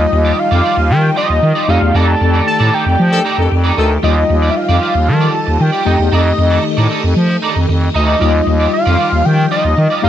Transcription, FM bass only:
0.13 0.33 D#2 loud
0.52 0.62 F2 loud
0.77 0.92 D#2 medium
0.90 1.11 D#3 loud
1.30 1.40 D#2 medium
1.43 1.53 D#3 loud
1.68 1.79 F2 loud
1.82 1.92 E2 loud
1.95 2.15 F2 loud
2.21 2.41 F2 loud
2.60 2.70 A2 loud
2.86 2.96 F2 loud
3.00 3.20 F3 loud
3.38 3.48 F2 medium
3.52 3.72 F2 loud
3.78 3.98 D2 loud
4.04 4.24 D#2 loud
4.30 4.50 D#2 loud
4.69 4.79 F2 loud
4.95 5.10 D#2 medium
5.09 5.29 D#3 loud
5.48 5.58 D#2 medium
5.61 5.71 D#3 loud
5.86 5.96 F2 loud
5.99 6.09 E2 medium
6.12 6.33 F2 loud
6.38 6.59 F2 loud
6.78 6.88 A2 medium
7.04 7.14 F2 loud
7.17 7.37 F3 loud
7.56 7.66 F2 loud
7.69 7.89 F2 medium
7.95 8.15 D2 loud
8.21 8.41 D#2 loud
8.47 8.67 D#2 medium
8.87 8.97 F2 loud
9.12 9.23 D#2 medium
9.26 9.46 D#3 loud
9.65 9.75 D#2 loud
9.78 9.88 D#3 loud
10.04 10.09 F2 loud

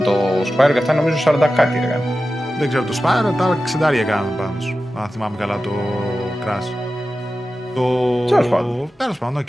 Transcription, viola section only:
0.00 0.41 G3 soft
0.00 0.39 F#4 soft
0.41 0.81 A3 soft
0.41 1.21 E4 soft
0.82 2.05 B3 soft
1.20 1.62 D#4 soft
1.64 2.04 D#4 soft
2.06 2.48 B3 soft
2.06 3.96 E4 soft
2.49 3.94 D4 soft
3.98 4.84 E4 soft
3.98 4.84 G4 soft
5.13 8.28 F#3 soft
5.13 8.28 F#4 soft

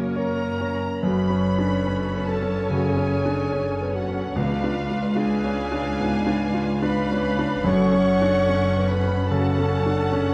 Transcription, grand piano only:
0.00 1.05 C#3 soft
0.00 0.43 A#3 soft
0.00 0.61 C#4 soft
0.00 0.16 C#5 soft
0.16 0.86 C#5 soft
0.61 1.03 C#4 soft
1.03 2.66 F#2 soft
1.30 1.75 C#4 soft
1.59 1.86 D4 soft
1.87 2.31 C#4 soft
2.16 2.43 B3 soft
2.42 2.87 C#4 soft
2.70 3.14 C#3 soft
2.97 3.42 C#4 soft
3.25 3.54 D4 soft
3.53 3.98 C#4 soft
3.81 4.09 B3 soft
4.08 4.37 C#4 soft
4.36 5.95 C#2 soft
4.64 5.06 D4 soft
4.90 5.17 F4 soft
5.16 5.60 D4 soft
5.44 5.72 C#4 soft
5.72 6.16 D4 soft
5.99 6.44 G#2 soft
6.27 6.71 D4 soft
6.54 6.82 F4 soft
6.82 7.27 D4 soft
7.12 7.39 C#4 soft
7.39 7.66 D4 soft
7.64 9.26 F#2 medium
7.92 8.37 C#4 soft
8.22 8.49 D4 soft
8.49 8.93 C#4 soft
8.77 9.04 B3 soft
9.03 9.47 C#4 soft
9.30 9.74 C#3 soft
9.58 10.02 C#4 soft
9.86 10.13 D4 soft
10.12 10.34 C#4 soft

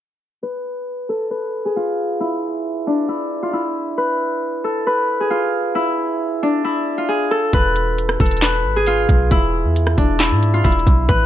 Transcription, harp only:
0.43 1.30 B4 medium
1.09 1.71 A4 medium
1.31 3.35 B4 medium
1.65 3.93 G#4 medium
1.76 2.26 F4 loud
2.20 3.08 E4 medium
2.87 5.67 D4 medium
3.09 3.49 E4 medium
3.43 3.59 F4 medium
3.53 5.36 E4 medium
3.98 4.86 B4 medium
4.64 5.26 A4 medium
4.87 6.92 B4 medium
5.20 7.08 G#4 medium
5.30 5.81 F4 medium
5.75 6.64 E4 loud
6.43 9.23 D4 medium
6.64 7.04 E4 medium
6.98 8.87 F4 medium
7.09 7.37 G#4 medium
7.31 8.20 A4 medium
7.54 8.41 B4 loud
8.20 8.82 A4 medium
8.42 10.47 B4 medium
8.76 11.04 G#4 medium
8.87 9.37 F4 loud
9.31 10.19 E4 medium
9.98 11.26 D4 medium
10.19 10.60 E4 medium
10.54 10.70 F4 medium
10.64 11.26 E4 medium
11.09 11.26 B4 medium

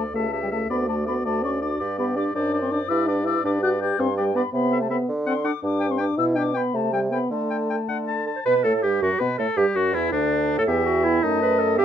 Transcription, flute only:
0.15 0.42 A5 soft
0.43 0.47 G5 soft
0.52 0.58 A5 soft
0.71 0.77 B5 soft
0.89 0.95 A5 soft
1.08 1.14 B5 soft
1.26 1.44 A5 medium
1.45 1.51 C#6 soft
1.64 1.81 D6 soft
2.00 2.06 B5 soft
2.18 2.24 D6 medium
2.36 2.61 D6 soft
2.61 2.73 C6 soft
2.71 2.90 D6 medium
2.89 3.07 E6 medium
3.08 3.14 D6 soft
3.26 3.44 E6 soft
3.45 3.51 D6 soft
3.63 3.69 F#6 medium
3.81 4.01 G6 soft
4.00 4.17 C6 medium
4.18 4.37 G5 medium
4.36 4.53 B5 medium
4.54 4.80 B5 medium
4.82 4.90 A5 soft
4.91 4.97 B5 soft
5.28 5.47 C6 medium
5.46 5.64 D6 medium
5.65 5.93 D6 medium
5.91 6.02 C6 medium
6.00 6.18 D6 medium
6.18 6.24 E6 medium
6.38 6.58 D6 soft
6.57 6.77 B5 medium
6.76 6.94 A5 medium
6.94 7.00 G5 soft
7.13 7.31 B5 soft
7.32 8.25 A5 soft
8.46 8.63 B4 medium
8.65 8.83 A4 medium
8.84 8.90 G4 medium
9.02 9.08 F#4 medium
9.20 9.26 B4 medium
9.40 9.59 A4 medium
9.58 9.77 G4 medium
9.76 9.96 F#4 medium
9.94 10.12 E4 medium
10.12 10.60 D4 medium
10.58 10.68 A4 medium
10.69 11.20 G5 soft
11.23 11.77 A5 medium
11.78 11.84 G5 medium

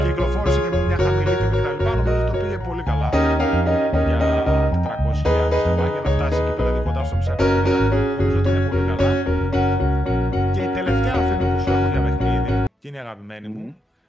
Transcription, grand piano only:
0.00 0.11 F4 medium
0.00 0.11 G#4 medium
0.00 0.11 C#5 medium
0.18 0.37 F4 medium
0.18 0.37 G#4 medium
0.18 0.38 C#5 medium
0.46 0.64 F4 loud
0.46 0.64 G#4 medium
0.46 0.64 C#5 loud
0.72 0.91 F4 medium
0.72 0.91 G#4 medium
0.72 0.91 C#5 loud
0.99 1.17 F#4 loud
0.99 1.18 A#4 medium
0.99 1.18 C#5 loud
1.26 1.44 F#4 loud
1.26 1.44 A#4 medium
1.26 1.45 C#5 loud
1.52 1.71 F#4 medium
1.52 1.71 A#4 medium
1.52 1.71 C#5 loud
1.79 1.98 F#4 medium
1.79 1.98 A#4 medium
1.79 1.98 C#5 loud
2.06 2.24 F#4 medium
2.06 2.25 A#4 medium
2.06 2.25 D#5 loud
2.33 2.51 F#4 medium
2.33 2.52 A#4 medium
2.33 2.52 C#5 medium
2.60 2.86 F#5 medium
2.60 2.85 A#5 medium
2.87 2.99 F5 medium
2.87 2.99 G#5 medium
3.00 3.12 D#5 medium
3.00 3.25 F#5 medium
3.13 3.89 D#3 medium
3.13 3.31 C#4 loud
3.13 3.31 D#4 loud
3.13 3.31 G4 loud
3.13 3.31 A#4 loud
3.13 3.32 D#5 loud
3.39 3.58 C#4 loud
3.39 3.58 D#4 loud
3.39 3.58 G4 loud
3.39 3.58 A#4 medium
3.39 3.58 F5 loud
3.66 3.84 C#4 medium
3.66 3.85 D#4 medium
3.66 3.85 G4 medium
3.66 3.85 A#4 medium
3.66 3.85 D#5 loud
3.93 4.12 C#4 medium
3.93 4.12 D#4 medium
3.93 4.12 G4 medium
3.93 4.12 A#4 medium
3.93 4.12 D#5 medium
4.20 4.38 C#4 medium
4.20 4.38 D#4 medium
4.20 4.38 G4 medium
4.20 4.38 A#4 medium
4.20 4.39 D#5 loud
4.45 4.64 C#4 medium
4.45 4.64 D#4 medium
4.45 4.64 G4 medium
4.45 4.65 A#4 medium
4.45 4.65 D#5 medium
4.72 4.84 G5 medium
4.72 4.85 A#5 medium
4.86 5.11 D#5 medium
4.86 5.12 G5 medium
5.13 5.38 D#5 medium
5.25 6.02 D#3 medium
5.25 5.44 D#4 loud
5.25 5.44 G#4 loud
5.25 5.44 B4 loud
5.51 5.71 D#4 loud
5.51 5.71 G#4 loud
5.51 5.71 B4 loud
5.77 5.97 D#4 medium
5.77 5.97 G#4 medium
5.77 5.98 B4 loud
6.05 6.24 D#4 medium
6.05 6.24 G#4 medium
6.05 6.25 C#5 loud
6.32 6.51 D#4 medium
6.32 6.51 G#4 medium
6.32 6.51 B4 loud
6.58 6.78 D#4 medium
6.58 6.78 G#4 medium
6.58 6.78 B4 medium
6.86 6.98 F5 medium
6.86 6.99 G#5 medium
7.00 7.26 C#5 medium
7.00 7.25 F5 medium
7.26 7.52 B4 medium
7.26 7.52 D#5 medium
7.39 7.58 C#4 loud
7.39 7.58 F#4 loud
7.39 7.58 A#4 loud
7.65 7.84 C#4 loud
7.65 7.85 F#4 loud
7.65 7.85 A#4 loud
7.92 8.11 C#4 medium
7.92 8.11 F#4 medium
7.92 8.11 G#4 loud
8.19 8.38 C#4 medium
8.19 8.38 F#4 medium
8.19 8.38 G#4 loud
8.45 8.64 C#4 medium
8.45 8.65 F#4 medium
8.45 8.65 C#5 loud
8.71 8.91 C#4 medium
8.71 8.91 F#4 medium
8.71 8.91 A#4 medium
8.99 9.18 C#4 loud
8.99 9.18 F#4 loud
8.99 9.18 C#5 loud
9.26 9.45 C#4 medium
9.26 9.45 F#4 medium
9.26 9.45 A#4 medium
9.53 9.71 C#4 loud
9.53 9.72 F#4 medium
9.53 9.72 A#4 medium
9.53 9.72 F#5 loud
9.79 9.98 C#4 medium
9.79 9.98 F#4 medium
9.79 9.98 A#4 medium
9.79 9.98 F#5 medium
10.06 10.25 C#4 medium
10.06 10.25 F#4 medium
10.06 10.25 A#4 medium
10.06 10.25 F#5 medium
10.32 10.51 C#4 medium
10.32 10.52 F#4 medium
10.32 10.52 A#4 medium
10.32 10.52 F#5 medium
10.59 10.78 C#4 medium
10.59 10.78 F#4 medium
10.59 10.79 A#4 medium
10.59 10.79 F#5 medium
10.86 11.05 C#4 medium
10.86 11.06 F#4 medium
10.86 11.05 A#4 medium
10.86 11.06 F5 loud
11.14 11.32 C#4 medium
11.14 11.32 F#4 medium
11.14 11.33 A#4 medium
11.14 11.33 F#5 loud
11.40 11.59 C#4 medium
11.40 11.59 F#4 medium
11.40 11.59 A#4 medium
11.40 11.59 F#5 medium
11.67 11.86 C#4 loud
11.67 11.86 F#4 medium
11.67 11.86 A#4 medium
11.67 11.86 F#5 loud
11.93 12.12 C#4 medium
11.93 12.12 F#4 medium
11.93 12.12 A#4 medium
11.93 12.13 F#5 medium
12.20 12.39 C#4 medium
12.20 12.39 F#4 medium
12.20 12.40 A#4 medium
12.20 12.39 F#5 medium
12.48 12.66 C#4 medium
12.48 12.66 F#4 medium
12.48 12.67 A#4 medium
12.48 12.66 F#5 medium

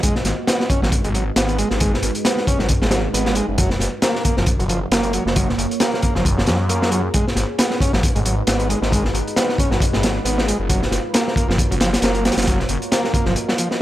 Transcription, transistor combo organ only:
0.03 0.15 G#3 loud
0.47 0.68 B3 loud
0.69 0.81 C#4 medium
0.82 0.90 F#3 medium
1.05 1.09 G#3 medium
1.14 1.24 F#3 medium
1.36 1.58 B3 loud
1.58 1.69 G#3 loud
1.81 1.92 G#3 loud
2.25 2.46 B3 loud
2.48 2.59 C#4 medium
2.60 2.68 F#3 medium
2.82 2.87 G#3 medium
2.92 3.02 F#3 medium
3.13 3.35 B3 loud
3.36 3.46 G#3 loud
3.58 3.70 F#3 loud
4.02 4.23 A#3 loud
4.25 4.36 A#3 medium
4.38 4.46 F3 medium
4.60 4.65 F#3 medium
4.69 4.80 F3 medium
4.92 5.13 A#3 loud
5.14 5.24 F#3 loud
5.36 5.48 F#3 loud
5.80 6.01 A#3 loud
6.03 6.14 A#3 medium
6.15 6.23 F3 medium
6.38 6.42 F#3 medium
6.47 6.57 F3 medium
6.69 6.91 A#3 loud
6.91 7.02 F#3 loud
7.14 7.26 G#3 loud
7.58 7.80 B3 loud
7.81 7.92 C#4 medium
7.93 8.01 F#3 medium
8.16 8.20 G#3 medium
8.25 8.35 F#3 medium
8.47 8.68 B3 loud
8.69 8.80 G#3 loud
8.92 9.04 G#3 loud
9.36 9.57 B3 loud
9.59 9.70 C#4 medium
9.71 9.79 F#3 medium
9.93 9.98 G#3 medium
10.03 10.13 F#3 medium
10.25 10.46 B3 loud
10.48 10.58 G#3 loud
10.69 10.81 F#3 loud
11.14 11.35 A#3 loud
11.36 11.47 A#3 medium
11.48 11.56 F3 medium
11.71 11.76 F#3 medium
11.81 11.91 F3 medium
12.03 12.24 A#3 loud
12.25 12.35 F#3 loud
12.47 12.59 F#3 loud
12.92 13.12 A#3 loud
13.14 13.25 A#3 medium
13.26 13.34 F3 medium
13.49 13.53 F#3 medium
13.58 13.69 F3 medium

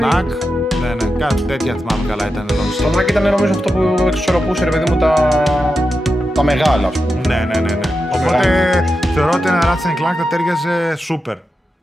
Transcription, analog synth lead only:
0.00 0.13 A4 medium
0.12 1.90 B4 loud
2.49 3.10 B4 medium
3.09 3.68 C#5 medium
3.68 4.24 D#5 loud
4.28 4.89 D#5 loud
4.87 6.95 F#5 loud
7.25 7.65 E5 medium
7.65 7.80 D#5 medium
7.84 8.45 F#5 loud
8.44 9.64 G#5 loud
9.62 10.91 A#5 loud

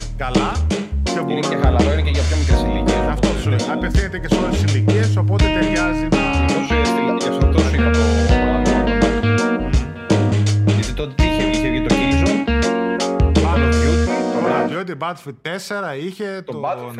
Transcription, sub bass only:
0.00 0.51 D#1 loud
0.55 0.69 D#2 medium
0.92 1.05 C#2 medium
1.64 2.49 D#2 medium
2.51 3.40 G#1 loud
3.45 3.58 G#2 medium
3.80 3.94 F#1 medium
4.17 4.54 D#1 medium
4.53 5.38 G#2 medium
5.40 6.29 D#1 medium
6.34 6.47 D#2 loud
6.70 6.83 C#2 medium
7.42 8.27 D#2 medium
8.30 9.18 G#1 medium
9.23 9.36 G#2 medium
9.59 9.73 F#1 medium
10.11 10.29 G#2 medium
10.31 10.80 G#2 loud
10.83 11.01 F#1 medium
11.19 12.08 D#1 medium
12.12 12.26 D#2 medium
12.48 12.62 C#2 medium
13.20 14.05 D#2 medium

